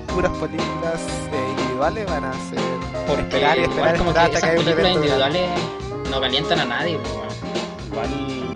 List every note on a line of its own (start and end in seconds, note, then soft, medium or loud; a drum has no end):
0.08 0.40 D#2 loud
0.08 0.40 C4 medium
0.08 0.40 D#4 medium
0.08 2.03 D#4 medium
0.08 0.40 G4 medium
0.08 2.03 C5 medium
0.08 0.40 C5 loud
0.08 2.03 G5 loud
0.08 kick loud
0.08 closed hi-hat loud
0.34 closed hi-hat medium
0.46 0.57 G2 medium
0.58 0.79 D#2 medium
0.58 0.82 C4 medium
0.58 0.69 D#4 medium
0.58 0.82 D#4 medium
0.58 0.82 G4 medium
0.58 0.70 G4 medium
0.58 0.82 C5 medium
0.58 0.70 C5 medium
0.58 snare loud
0.58 closed hi-hat medium
0.83 1.04 F2 medium
0.83 closed hi-hat medium
0.95 1.19 C4 medium
0.95 1.19 D#4 medium
0.95 1.19 G4 medium
0.95 1.19 D5 medium
0.95 closed hi-hat medium
1.08 1.29 D#2 medium
1.08 1.43 D#3 medium
1.08 1.43 C4 medium
1.08 1.43 G4 loud
1.08 kick medium
1.08 closed hi-hat loud
1.32 1.54 G2 medium
1.32 1.48 C4 medium
1.32 1.48 D#4 medium
1.32 1.49 G4 medium
1.32 1.49 C5 loud
1.32 closed hi-hat medium
1.46 snare soft
1.57 1.68 D#2 medium
1.57 1.89 C4 medium
1.57 1.68 D#4 medium
1.57 1.89 D#4 medium
1.57 1.89 G4 medium
1.57 1.69 G4 medium
1.57 1.89 C5 medium
1.57 1.69 C5 medium
1.57 snare loud
1.57 closed hi-hat loud
1.82 1.93 D#2 medium
1.82 kick medium
1.82 closed hi-hat medium
1.95 2.06 E2 medium
1.95 closed hi-hat soft
2.07 2.28 F2 loud
2.07 2.38 C4 loud
2.07 4.02 C4 medium
2.07 2.39 F4 medium
2.07 4.02 A4 medium
2.07 2.39 A4 medium
2.07 2.39 C5 loud
2.07 4.02 F5 medium
2.07 kick loud
2.07 closed hi-hat medium
2.32 2.53 F2 medium
2.32 snare soft
2.32 closed hi-hat medium
2.56 2.78 F3 medium
2.56 2.80 C4 medium
2.56 2.68 C4 medium
2.56 2.80 F4 medium
2.56 2.68 F4 medium
2.56 2.80 A4 medium
2.56 2.68 A4 medium
2.56 2.80 C5 medium
2.56 snare loud
2.56 closed hi-hat medium
2.81 3.03 C2 loud
2.81 kick medium
2.81 closed hi-hat medium
2.93 3.17 C4 medium
2.93 3.18 F4 medium
2.93 3.18 A4 medium
2.93 3.18 D#5 loud
2.93 closed hi-hat medium
3.06 3.27 F3 medium
3.06 3.43 F3 loud
3.06 3.42 C4 medium
3.06 3.42 A4 loud
3.06 kick medium
3.06 closed hi-hat loud
3.32 3.53 F2 medium
3.32 3.47 C4 medium
3.32 3.47 F4 medium
3.32 3.84 G4 loud
3.32 3.48 A4 medium
3.32 3.48 D#5 loud
3.32 closed hi-hat medium
3.46 snare soft
3.56 3.68 C2 medium
3.56 3.67 C4 medium
3.56 3.88 C4 medium
3.56 3.88 F4 medium
3.56 3.68 F4 medium
3.56 3.88 A4 medium
3.56 3.68 A4 medium
3.56 3.88 C5 loud
3.70 snare medium
3.82 4.03 A1 medium
3.82 4.58 F4 medium
3.95 snare medium
4.05 4.37 A#1 loud
4.05 4.29 A#3 medium
4.05 4.30 D4 medium
4.05 4.30 F4 medium
4.05 4.30 A#4 medium
4.05 5.77 C5 medium
4.05 5.77 C6 loud
4.05 kick loud
4.05 closed hi-hat medium
4.31 closed hi-hat medium
4.42 4.54 D2 medium
4.42 4.66 A#3 medium
4.42 4.67 D4 medium
4.42 4.67 F4 medium
4.42 4.67 A#4 medium
4.57 4.77 A#1 medium
4.57 5.06 D4 medium
4.57 snare loud
4.57 closed hi-hat medium
4.80 5.02 C2 medium
4.80 4.96 A#3 medium
4.80 4.96 D4 medium
4.80 4.97 F4 medium
4.80 4.97 G4 medium
4.80 kick medium
4.80 closed hi-hat medium
4.94 closed hi-hat medium
5.05 5.26 A#1 medium
5.05 5.29 A#3 medium
5.05 5.29 D4 medium
5.05 5.33 D4 medium
5.05 5.29 F4 medium
5.05 5.29 G4 medium
5.05 kick medium
5.05 closed hi-hat medium
5.31 5.52 D2 medium
5.31 5.58 F4 medium
5.31 closed hi-hat medium
5.42 5.74 A#3 medium
5.42 5.74 D4 medium
5.42 5.74 F4 medium
5.42 5.74 A#4 medium
5.42 snare soft
5.56 5.66 A#1 medium
5.56 5.81 G4 medium
5.56 snare loud
5.56 closed hi-hat loud
5.80 5.90 B1 loud
5.80 6.76 G#4 medium
5.80 kick medium
5.80 closed hi-hat medium
5.91 6.03 C2 medium
5.91 6.00 A#3 medium
5.91 6.00 D4 medium
5.91 6.00 F4 medium
5.91 6.00 A#4 medium
6.04 6.26 C#2 loud
6.04 6.28 G#3 medium
6.04 6.28 C#4 medium
6.04 6.28 F4 medium
6.04 6.29 G#4 medium
6.04 7.76 C#5 medium
6.04 7.75 C#6 loud
6.04 kick loud
6.04 closed hi-hat loud
6.30 6.51 C#2 medium
6.30 closed hi-hat medium
6.42 6.66 G#3 medium
6.42 6.66 C#4 medium
6.42 6.66 F4 medium
6.42 6.66 G#4 medium
6.42 closed hi-hat medium
6.55 6.82 C#3 medium
6.55 snare loud
6.55 closed hi-hat medium
6.79 7.11 G#1 medium
6.79 6.95 G#3 medium
6.79 6.95 C#4 medium
6.79 6.95 F4 medium
6.79 6.95 G#4 medium
6.79 closed hi-hat medium
7.03 7.27 G#3 medium
7.03 7.28 C#4 medium
7.03 7.28 F4 medium
7.03 7.28 A#4 medium
7.03 kick medium
7.03 closed hi-hat loud
7.29 7.40 A#1 medium
7.29 closed hi-hat medium
7.41 7.73 F2 medium
7.41 7.73 G#3 medium
7.41 7.73 C#4 medium
7.41 7.73 F4 medium
7.41 7.73 G4 medium
7.41 snare soft
7.55 snare loud
7.55 closed hi-hat medium
7.78 7.99 C2 medium
7.78 kick medium
7.78 closed hi-hat medium
7.91 7.99 G#3 medium
7.91 7.99 C#4 medium
7.91 7.99 F4 medium
7.91 7.99 G#4 loud
7.91 snare soft
8.03 8.35 C2 loud
8.03 8.27 G3 medium
8.03 8.27 C4 medium
8.03 8.27 E4 medium
8.03 8.27 G4 medium
8.03 8.53 D5 loud
8.03 8.53 D6 loud
8.03 kick loud
8.03 closed hi-hat loud
8.28 snare soft
8.28 closed hi-hat medium
8.41 8.51 E2 medium
8.41 8.53 G3 medium
8.41 8.53 C4 medium
8.41 8.53 E4 medium
8.41 8.53 G4 medium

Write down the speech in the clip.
puras películas eh, individuales van a ser Porque esperar y esperar, igual como esperar que hasta esas que haya un películas evento grande. individuales no calientan a nadie, weón. Igual.